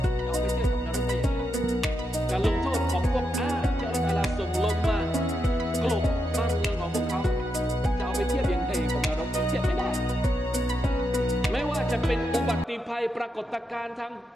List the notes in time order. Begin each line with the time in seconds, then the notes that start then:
Already playing: B1 B2 B3 F#5 A#5
0.04 F#4 B4 F#5, kick, shaker
0.19 B5
0.34 D#4, shaker
0.49 B4, shaker
0.64 B3, kick, shaker
0.94 B3 F#5, shaker
1.09 B5, shaker
1.24 C#4 A#4, kick, shaker
1.39 B4
1.54 B3, shaker
1.69 shaker
1.83 D#4 F#5, finger snap, kick, shaker
1.99 B5
2.13 D#4, shaker
2.29 B4, shaker
2.44 E2 E3 B3 E4 A#5, kick, shaker
2.74 C#4 F#5, shaker
2.89 B5, shaker
3.04 B3 G#5, kick, shaker
3.19 B4
3.34 B3, shaker
3.49 shaker
3.60 C#4 G#4, shaker
3.64 F#5, kick
3.79 B5
3.94 B3, shaker
4.09 B4, shaker
4.24 B3 D#4, finger snap, kick, shaker
4.54 D#4 F#5, shaker
4.69 B5, shaker
4.84 E4 E5, kick, shaker
5.00 B4
5.14 B3 C#4, shaker
5.29 shaker
5.44 B3 F#5, kick, shaker
5.60 B5
5.74 B3, shaker
5.90 B4, shaker
6.04 B3 C#4 D#5, kick, shaker
6.34 B3 D#5, shaker
6.49 B4, shaker
6.64 D#4, finger snap, kick, shaker
6.80 B4
6.94 B3 D#4, shaker
7.09 B5, shaker
7.24 B1 B2 F#4 B4, kick, shaker
7.40 B4
7.54 D#4 B4, shaker
7.69 shaker
7.84 B3 F#5 G#5, kick, shaker
8.00 B5
8.14 B3, shaker
8.29 B4, shaker
8.35 A#5
8.44 C#4 B4 F#5, kick, shaker
8.74 B3 F#5, shaker
8.89 B5, shaker
9.04 D#4, finger snap, kick, shaker
9.20 B4
9.34 D#4 B4 D#5, shaker
9.49 shaker
9.64 F#4 D#5 F#5, kick, shaker
9.79 B5
9.94 D#4, shaker
10.09 B4, shaker
10.24 B3 B4 C#5, kick, shaker
10.54 B3 F#5, shaker
10.69 B5, shaker
10.84 C#4 B4, kick, shaker
10.99 B4
11.14 B3 B4, shaker
11.29 shaker
11.44 D#4 F#5, finger snap, kick, shaker
11.59 B5
11.74 D#4, shaker
11.89 B4, shaker
12.03 E2 E3 E4 B4 G#5, kick, shaker
12.34 C#4 F#5, shaker
12.49 B5, shaker